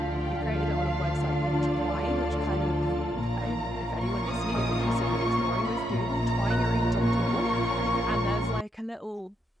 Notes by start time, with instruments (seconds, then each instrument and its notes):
Already playing: double bass section D2, cello section D3, viola section F3 F4, violin section F4 A4 F5 F6 B6, ambient pad D5 F5 A5, felt piano G6
0.14 cello section D3, violin section G5
0.41 double bass section D2, cello section D3, viola section F3 F4, violin section F4 A4 F5, ambient pad D5 F5 A5
0.70 cello section D4
0.98 cello section D3
1.15 violin section C7
1.25 cello section D3
1.52 cello section D3, violin section D5
1.80 cello section D3
2.08 cello section D4
2.35 cello section D3
2.62 cello section D3
2.90 cello section D3
3.17 double bass section A#1, cello section A#2, viola section F3 C#4, ambient pad F4 C#5 A#5, violin section F4 A#4 E5 A#5
3.45 cello section A#3
3.73 cello section A#2
4.00 cello section A#2, violin section C#6
4.28 cello section A#2, violin section D#6
4.54 cello section A#2, felt piano D#5 D#6
4.83 cello section A#3, violin section C#6
5.10 cello section A#2
5.38 cello section A#2
5.65 cello section A#2, violin section B5
5.91 double bass section A#1, cello section A#2, viola section F3 C#4, violin section F4 A#4 A#5, ambient pad F4 C#5 A#5
6.20 cello section A#3
6.48 cello section A#2, felt piano F#6
6.67 violin section D#5
6.76 cello section A#2
7.03 cello section A#2, violin section C#6
7.31 cello section A#2
7.59 cello section A#3
7.86 cello section A#2
8.13 cello section A#2
8.41 cello section A#2